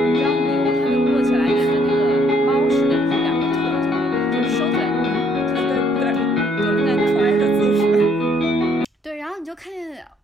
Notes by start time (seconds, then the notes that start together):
Already playing: E3 B3 G#4
0.04 B3
0.15 C#4
0.25 G#4
0.45 C#4
0.65 G#4
0.86 B3
1.06 C#4
1.27 B3
1.47 E3 G#4
1.68 C#4
1.88 G#4
2.09 C#4
2.29 G#4
2.50 B3
2.70 C#4
2.91 E3
3.11 E3 F#4
3.31 B3
3.41 C#4
3.51 F#4
3.72 C#4
3.92 F#4
4.12 A#3
4.32 B3
4.43 C#4
4.53 A#3
4.73 E3 F#4
4.94 B3
5.04 C#4
5.15 F#4
5.35 C#4
5.55 F#4
5.75 A#3
5.96 C#4
6.16 A#3
6.37 E3
6.57 G#3
6.78 C#4
6.98 G#4
7.18 G#3
7.39 C#4
7.59 G#3
7.80 G#4
8.00 E3
8.20 B3
8.41 E4
8.60 F#4
8.81 B3